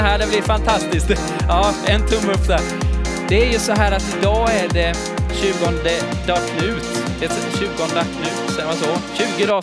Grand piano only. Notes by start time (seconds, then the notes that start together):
Already playing: F3 A#3 D#4
0.00 G4
0.33 F3 A#3 D#4 C5
0.68 F3 A#3 D#4 G4
1.15 F3 A#3 D#4 G4
1.51 F3 A#3 D#4 G4
1.86 F3 G#3 C4 G#4
2.21 F3 G#3 C4 C5
2.57 F3 G#3 C4 G#4
3.04 F3 G#3 C4 G#4
3.40 F3 G#3 C4 G#4
3.75 F3 G#3 C4 G#4
4.11 F3 G#3 C4 C5
4.46 F3 G#3 C4 G#4
4.93 F3 G#3 C4 G#4
5.29 F3 G#3 C4 G#4
5.64 A#2 F3 A#3 D4 A#4
6.00 A#2 F3 A#3 D4 D5
6.35 A#2 F3 A#3 D4 A#4
6.59 A#2 F3 A#3 D4 A#4
6.94 A#2 F3 A#3 D4 D5
7.30 A#2 F3 A#3 D4 A#4
7.53 A#2 F3 A#3 D4 A#4
7.88 A#2 F3 A#3 D4 D5
8.24 A#2 F3 A#3 D4 A#4
8.47 A#2 F3 A#3 D4 A#4
8.83 A#2 F3 A#3 D4 D5
9.19 A#2 F3 A#3 D4 A#4
9.42 A#2 F3 A#3 D4 A#4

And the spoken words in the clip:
här, det blir fantastiskt. Ja, en tumme upp där. Det är ju så här att idag är det 20 dag Knut, 20 dag Knut, säger man så? 20 dagar